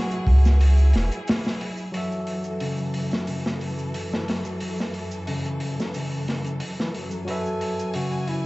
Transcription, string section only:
Already playing: F#3 E4 G#4
1.94 F#2 E3 A4
7.27 E3 G#5

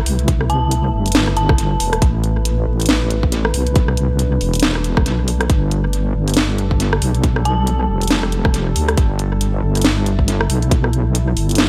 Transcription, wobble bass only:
0.06 C2
0.93 G1
1.80 E1
2.02 A1
2.67 A1
3.54 C2
4.41 E1
5.06 B1
5.50 G1
6.15 G1
7.02 B1
7.89 F1
8.76 D2
8.98 G1
9.63 G1
10.50 B1
11.36 G1

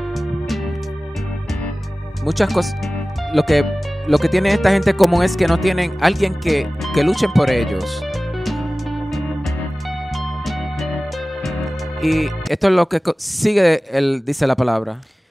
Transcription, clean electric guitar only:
0.48 G3 A#3 D4
1.15 G3 A#3 D4
1.48 G2 G3 A#3 D4
2.48 G3 A#3 D4
2.81 G2 G3 A#3 D4
3.48 G2 G3 A#3 D4
4.48 G3 A#3 D4
5.14 G3 A#3 D4
5.47 D3 F#3 C4 D#4
6.46 F#3 C4 D#4
6.79 D3 F#3 C4 D#4
7.46 D3 F#3 C4 D#4
8.45 F#3 C4 D#4
9.12 F#3 C4 D#4
9.44 D3 F#3 C4 D#4
10.45 F#3 C4 D#4
10.77 D3 F#3 C4 D#4
11.43 D3 F#3 C4 D#4

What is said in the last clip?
Muchas cosas, lo que, lo que tiene esta gente común es que no tienen alguien que, que luchen por ellos. Y esto es lo que sigue, el, dice la palabra.